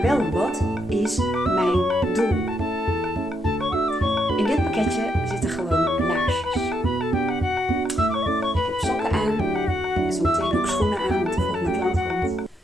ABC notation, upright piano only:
X:1
M:4/4
L:1/8
Q:"Swing" 1/4=212
K:Edor
V:1 name="Upright piano"
D,,2 [A,DF]2 A,,,2 [A,DF]2 | B,,2 [B,DF]2 F,,2 [B,DF]2 | A,,2 [A,CE]2 E,,2 [A,CE]2 | D,,2 [A,DF]2 A,,,2 [A,DF]2 |
E,,2 [B,EG]2 B,,,2 [B,EG]2 | E,,2 [B,EG]2 z2 [B,EG]2 | B,,2 [B,DF]2 z2 [B,DF]2 | A,,2 [A,CE]2 z2 [A,CE]2 |
D,,2 [F,DE]2 z2 [F,DE]2 | E,,2 [G,B,E]2 z2 [G,B,E]2 | F,,2 [A,CF]2 z2 [A,CF]2 |]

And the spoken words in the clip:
wel, wat is mijn doel? In dit pakketje zitten gewoon laarsjes. Ik heb sokken aan. Zometeen doe ik schoenen aan, want de volgende klant komt.